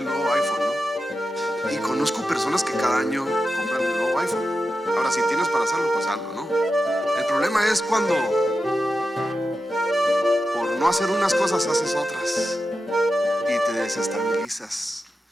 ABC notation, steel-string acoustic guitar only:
X:1
M:9/8
L:1/8
Q:3/8=112
K:Gdor
V:1 name="Steel-string acoustic guitar"
[G,DGB]2 [G,DGB] [G,DGB]2 [DGB] [G,DGB]2 [G,DGB] | [A,,E,A,CEA]2 [A,CEA] [A,,E,A,CEA]2 [A,CEA] [A,,E,A,CEA]2 [A,CEA] | [F,A,CFA]2 [A,CFA] [F,A,CFA]2 [CFA] [F,A,CFA]2 [A,CFA] | [G,DGB]2 [G,DGB] [G,DGB]2 [DGB] [G,DGB]2 [G,DGB] |
[G,DGB]2 [G,DGB] [G,DGB]2 [DGB] [G,DGB]2 [G,DGB] | [C,E,G,CEc]2 [G,CEc] [C,E,G,CEc]2 [G,CEc] [C,E,G,CEc]2 [G,CEc] | [G,DFB]2 [G,DFB] [G,DFB]2 [DFB] [G,DFB]2 [G,DFB] | [F,A,CFA]2 [A,CFA] [F,A,CFA]2 [CFA] [F,A,CFA]2 [A,CFA] |
[G,DGB]2 [G,DGB] [G,DGB]2 [DGB] [G,DGB]2 [G,DGB] |]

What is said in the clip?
el nuevo iPhone, ¿no? Y conozco personas que cada año compran el nuevo iPhone. Ahora, si tienes para hacerlo, pues hazlo, ¿no? El problema es cuando por no hacer unas cosas haces otras y te desestabilizas